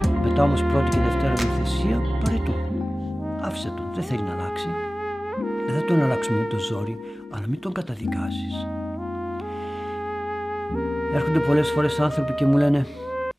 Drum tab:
HH |x-xx-x|------|------|------|
CP |---x--|------|------|------|
BD |o-o--o|------|------|------|

HH |------|
CP |------|
BD |------|